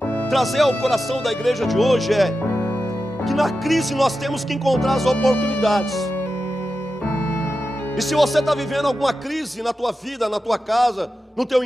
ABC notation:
X:1
M:3/4
L:1/8
Q:1/4=79
K:A
V:1 name="Violin"
e3 d c2 | B2 A3 z | d3 c B2 | A2 G3 z |]
V:2 name="Grand piano"
[A,,A,CE]4 [A,,A,CE]2 | [A,,A,CF]2 [A,,A,CF]4 | [D,,A,DF]6 | [C,,A,E]6 |]
V:3 name="Cello" clef=bass
C, B,, C, D, E, E, | F,2 F, C, C, E, | F, A, G, F,3 | E, C,3 C,2 |]